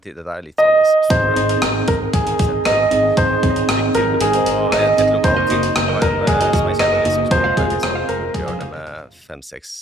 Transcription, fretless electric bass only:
1.10 G#1
1.36 G#1
1.62 G#1
1.88 G#1
2.14 G#1
2.40 G#1
2.66 G#1
2.92 G#1
3.17 G#1
3.43 G#1
3.69 G#1
3.95 G#1
4.21 G#1
4.46 G#1
4.72 G#1
4.98 G#1
5.24 F#1
5.50 F#1
5.76 F#1
6.02 F#1
6.27 F#1
6.53 F#1
6.79 F#1
7.05 F#1
7.31 F1
7.57 F1
7.83 F1
8.09 F1
8.34 F1
8.60 F1
8.86 F1
9.12 F1

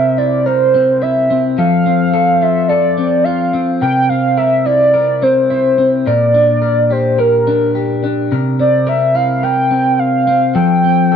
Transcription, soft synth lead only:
Already playing: E5
0.18 D5
0.46 C5
1.02 E5
1.58 F5
2.42 E5
2.68 D5
3.24 F5
3.81 G5
4.09 F5
4.37 E5
4.66 D5
5.23 C5
5.50 C5
6.06 D5
6.92 C5
7.20 A#4
8.60 D5
8.88 E5
9.15 F5
9.43 G5
9.99 F5
10.54 G5

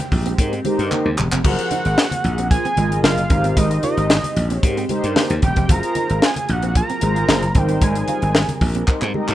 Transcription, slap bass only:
0.12 A#1
0.39 G#2
0.79 G2
1.05 D#2
1.18 E1
1.32 F1
1.45 F#1
1.85 G#1
2.24 A#1
2.77 G#1
3.04 F#1
3.30 G#1
3.57 G#1
3.97 G#1
4.36 A#1
4.63 G#2
5.04 G2
5.30 D#2
5.43 E1
5.57 F1
5.69 F#1
6.10 G#1
6.49 A#1
7.02 G#1
7.29 F#1
7.55 G#1
7.82 G#1
8.22 G#1
8.61 A#1
9.02 G#2
9.29 G#2

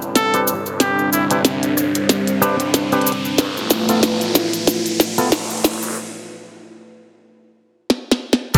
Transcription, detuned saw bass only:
0.02 A1
0.66 G1
1.12 A1
1.45 C2
1.77 A1
1.95 A1
2.09 C2
2.60 A1
3.38 G1
3.89 G1
5.18 G1
5.82 F1
8.54 A1

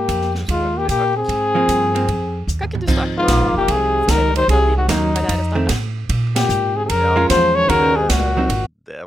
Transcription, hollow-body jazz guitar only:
1.55 F3 A#3 C4
1.95 F3 A#3 C4
2.88 F3 C4 D#4
4.89 F#3 A#3 D#4
5.55 D#3 A3 C4
7.16 G#3 C#4 F4
7.69 D#3 A#3 C#4 F#4
8.37 F#3 C4 D#4

